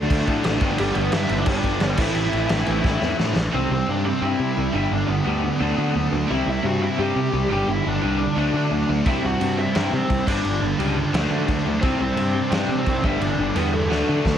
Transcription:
Already playing: D3 F#3 A3 D4
0.10 D2, kick, crash
0.27 A2 D3 A3 D4, kick, crash
0.44 A1 D3 A3 D4, snare, crash
0.60 G1 G2 D3 G3 B3 D4, kick, crash
0.78 G1 G3 G4, crash
0.95 G1 B3 B4, crash
1.11 G2 D3 E4 E5, snare, crash
1.15 G3
1.29 G1, crash
1.38 D4 D5
1.46 G1 G2 D3 G3 D4 D5, kick, crash
1.63 G1 G2 D3 G3, kick, crash
1.80 G1, snare, crash
1.90 C5
1.97 A1 A2 E3 A3 C4 E4 E5, kick, crash
2.15 A1, crash
2.33 A1, crash
2.49 A1 A2 E3 A3, snare, crash
2.66 A1, crash
2.83 A1 A2 E3 A3, kick, snare
3.01 E2 A2 E3 A3, snare
3.19 A2, snare
3.36 A1, snare
3.54 C2 C3 G3 C4 C5
3.70 C2 C3 G3 C4 C5
3.88 G2 C3 G3 D4 D5
4.05 C3 G3 C4 C5
4.21 G2 C3 G3 C4 E4
4.26 E5
4.39 C3 G3
4.57 C2 C3 G3
4.73 G1 G2 D3 G3 E4 E5
4.91 G1 G2 D3 D4 D5
5.08 G1 G2 D3 B3 B4
5.24 D2 G2 D3 G3
5.43 G2 D3
5.60 D2 D3 F#3 A3 D4
5.77 D3 F#3 A3 D4
5.95 D2 D3 F#3 A3
6.11 D2 D3 F#3 A3
6.30 C2 C3 G3 C4 E4 E5
6.46 C2 C3 G3 E4
6.51 E5
6.63 G2 C3 G3 F#4 F#5
6.81 C3 G3 E4 E5
6.99 G2 C3 G3 C4 G4 G5
7.16 C3 G3
7.33 C2 C3 G3
7.50 G1 G2 D3 G3 G4 G5
7.68 G1 G2 D3 E4 E5
7.85 G1 G2 D3 D4 D5
8.02 C2 G2 D3 G3
8.20 G2 D3
8.36 D2 D3 F#3 A3 D4
8.54 D3 F#3 A3 D4
8.71 D2 D3 F#3 A3
8.88 D2 D3 F#3 A3
9.06 C2 C3 G3 C4 E4 E5, kick, crash
9.23 C2 C3 G3 F#4 F#5
9.41 G2 C3 G3, crash
9.57 C3 G3 E4 E5
9.74 G2 C3 G3 C4, snare, crash
9.92 C3 G3 C4 C5
10.09 C2 C3 G3, kick, crash
10.27 G1 G2 D3 G3 D4 D5, kick, crash
10.44 G1 G2 D3, crash
10.61 G1 G2 D3
10.79 C#2 G2 D3 G3, crash
10.97 G2 D3
11.13 D2 D3 F#3 A3 D4, snare, crash
11.30 D3 F#3 A3 D4
11.48 D2 D3 F#3 A3, kick, crash
11.65 D2 D3 F#3 A3
11.81 C2 C3 G3 C4 C5, kick, crash
11.99 C2 C3 G3 C4 C5
12.17 G2 C3 G3, crash
12.34 C3 G3
12.51 G2 C3 G3 C4 D4 D5, snare, crash
12.68 C3 G3
12.78 C4 C5
12.86 C2 C3 G3, kick, crash
13.03 G1 G2 D3 G3 E4 E5, kick
13.21 G1 G2 D3 D4 D5, crash
13.38 G1 G2 D3
13.55 E2 G2 D3 G3 B3 B4, crash
13.72 G2 D3 A3 A4
13.90 D2 D3 F#3 A3 D4, snare
14.07 D3 F#3 A3 D4
14.25 D2 D3 F#3 A3, kick, snare

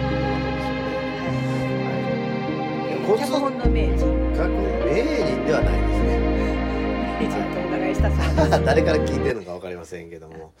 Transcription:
Already playing: C2 C3 D#3 G#3 C4 G#4 C5
0.10 D#4
1.27 C3 A#3 G4
1.68 G3
2.07 A#3
2.47 D#4
3.63 A#1 D#3 G#3 A#3 C4 D#4 F4 A#4
4.01 D#4 C5
4.73 C#5
4.81 F4 D5
5.21 D#3 G#3 C4 G4 D#5
5.62 G#1
5.93 C5
6.01 A#1 D#3 G#3 C4 D#4 A#4
7.19 D#3 G#3 C4
7.99 D2
8.37 D#2 A#2 F3 G3 A#3 D4 G4 A#4
8.76 D#4 C5

